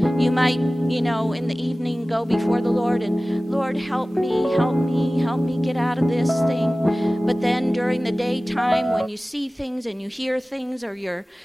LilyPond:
\new Staff \with { instrumentName = "Reed electric piano" } { \time 4/4 \key fis \minor \tempo 4 = 105 << { r1 | r2. r16 fis'16 a'16 cis''16~ | cis''16 r2 r8. e''4 | r2. fis''16 e''8 cis''16 | } \\ { <e b cis' gis'>1 | <fis a e' gis'>1 | <e b cis' gis'>2~ <e b cis' gis'>8 <e b cis' gis'>4. | <fis a e' gis'>2.~ <fis a e' gis'>8 r8 | } >> }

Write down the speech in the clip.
You might you know, in the evening go before the Lord and, Lord, help me, help me, help me get out of this thing. But then during the daytime, when you see things and you hear things or you're,